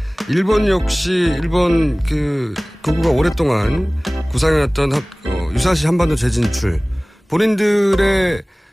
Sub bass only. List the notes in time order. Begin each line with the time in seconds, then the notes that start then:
0.50 G1
0.80 A1
1.25 G1
1.69 A1
1.99 A1
2.88 B1
3.18 C2
3.63 D2
4.07 C2
4.37 C2
5.26 B1
5.55 C2
6.01 B1
6.44 C2
6.74 C2
7.93 A1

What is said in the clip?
일본 역시 일본 그 극우가 오랫동안 구상해왔던 합- 어, 유사시 한반도 재진출 본인들의